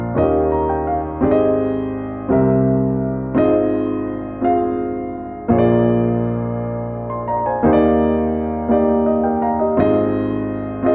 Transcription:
Already playing: A#1 A#2 D4 F4 A#4 F5
0.15 D#2 D#3 C#4 F4 A#4 D#5
0.22 G4
0.52 A#5
0.69 G5
0.87 F5
1.21 G#1 G#2 C4 G4 G#4 D5
1.31 D#5
2.29 C2 C3 C4 G4 A#4 E5
3.34 G#1 G#2 C4 F4 G#4 D#5
4.41 C4 F4 G#4 F5
5.48 A#1 A#2 A#3 F4 G#4 C#5
5.58 D5
7.10 C6
7.28 D5 A#5
7.46 C5 G#5
7.63 D#2 D#3 A#3 D#4 G4 C5
7.73 D5
8.68 A#3 D#4 G4 D5
9.06 D#5
9.23 A#4 G5
9.42 F5 A#5
9.59 G4 D#5
9.77 G#1 G#2 C4 F4 G#4 D#5
10.83 C4 F4 G#4 D#5

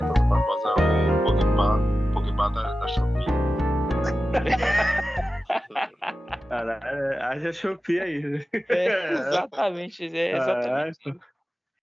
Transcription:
Already playing: D#2
0.02 A#4 F#5
0.15 A#1 G#5
0.35 C#5 A#5
0.65 A#4 F#5
0.76 D#2 G3 C4 F4 A#4 D#5
1.07 G3 C4 F4 A#4 C5
1.28 A1
1.38 G#1 F3 A#3 D#4 G#4 C5
2.64 G#4 F5
2.84 A#4 F#5
2.97 A#1
3.15 F#4 D#5
3.26 C2 E3 A3 D4 G4 C5
3.58 C2 E3 A3 D4 G4 A4
3.88 B1 F3 A#3 D#4 G#4 C#5
5.16 F#1
6.07 F3 A#3 D#4 G#4 C#5
6.29 B1
6.39 A#1 F3 A#3 D#4 G#4 C#5
7.96 F1 A#5
8.15 G#5
8.27 G#5
8.58 B1 F3 A#3 D#4 G#4 C#5 F5

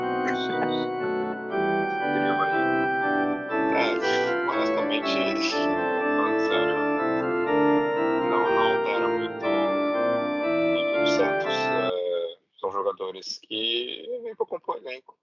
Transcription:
Already playing: B1 B2 F#4
0.02 C4
0.51 D#2 D#3 B3
1.00 F#2 F#3 A3
1.51 E2 E3 G3 G4
2.01 D2 D3 B3
2.52 C2 C3 E4
3.02 B1 B2 D4
3.50 C#2 C#3 E4 A4
3.76 F4
4.01 B1 B2 G4 B4
4.27 F4
4.51 A1 A2 E4 C#5
4.78 D4
5.02 G1 G2 C#4 E5
5.27 E4
5.51 F1 F2 D4 A4
5.76 C4
6.01 A1 A2 D4
6.25 E4
6.49 D2 D3 F4
6.75 D4
6.98 C2 C3 E4
7.22 F4
7.46 D2 D3 D4 A#4
7.96 C2 C3 E4
8.21 F4
8.45 A#1 A#2 G4
8.94 A1 A2 F4
9.43 G1 G2 E4 D5
9.68 D4
9.93 A#1 A#2 C4
10.17 D4
10.42 E2 E3 E4
10.94 D2 D3 F4
11.19 G4
11.45 C2 C3 A4 E5

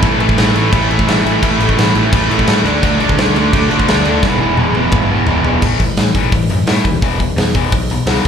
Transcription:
0.02 A1 A2 E3 A3, kick, crash
0.19 A1 A2 E3 A3, crash
0.29 kick
0.36 A1 A2 E3 A3, snare, crash
0.54 A1 A2 E3 A3, crash
0.71 A1 A2 E3 A3, kick, crash
0.89 A1 A2 E3 A3, crash
0.99 kick
1.07 A1 A2 E3 A3, snare, crash
1.24 A1 A2 E3 A3, crash
1.42 A1 A2 E3 A3, kick, crash
1.60 A1 A2 E3 A3, crash
1.69 kick
1.77 A1 A2 E3 A3, snare, crash
1.95 A1 A2 E3 A3, crash
2.12 A1 A2 E3 A3, kick, crash
2.30 A1 A2 E3 A3, crash
2.39 kick
2.47 A1 A2 E3 A3, snare, crash
2.64 D2 D3 A3 D4, crash
2.81 D2 D3 A3 D4, kick, crash
3.00 D2 D3 A3 D4, crash
3.09 kick
3.17 D2 D3 A3 D4, snare, crash
3.35 D2 D3 A3 D4, crash
3.52 D2 D3 A3 D4, kick, crash
3.70 D2 D3 A3 D4, crash
3.80 kick
3.88 D2 D3 A3 D4, snare, crash
4.05 D2 D3 A3 D4, crash
4.23 E1 E2 B2 E3, kick, snare
4.40 E1 E2 B2 E3
4.57 E1 E2 B2 E3, high tom
4.75 E1 E2 B2 E3, high tom
4.92 E1 E2 B2 E3, kick, mid tom
5.10 E1 E2 B2 E3
5.27 E1 E2 B2 E3, floor tom
5.45 E2 B2 E3, floor tom
5.62 A1 A2 E3 A3, kick, crash
5.80 A1 A2 E3, kick, open hi-hat
5.97 A2 E3, snare, open hi-hat
6.15 A1 A2 E3 A3, kick, open hi-hat
6.32 A1 A2 E3, kick, open hi-hat
6.49 F#2 A2 E3, open hi-hat
6.66 A2 E3 A3, snare, open hi-hat
6.84 D#2 A2 E3, kick, open hi-hat
7.01 E1 E2 B2 E3, kick, open hi-hat
7.19 E2 B2, kick, open hi-hat
7.36 E2 B2, snare, open hi-hat
7.55 E2 B2 E3, kick, open hi-hat
7.72 B1 E2 B2, kick, open hi-hat
7.90 E2 B2, open hi-hat
8.06 C#2 E2 B2 E3, snare, open hi-hat

